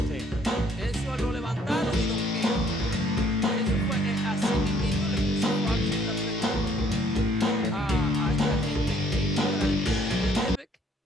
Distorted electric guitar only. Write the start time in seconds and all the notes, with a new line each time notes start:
1.92 A2 E3 A3
2.67 A2 E3 A3
3.67 G2 D3 G3
4.41 G2 D3 G3
5.66 A2 E3 A3
6.39 A2 E3 A3
7.89 D3 A3 D4
8.63 D3 A3 D4
8.88 G2 D3 G3
9.62 G2 D3 G3
9.86 A2 E3 A3
10.11 B2 F#3 B3
10.37 muted distorted electric guitar stroke
10.48 F#3 C#4 F#4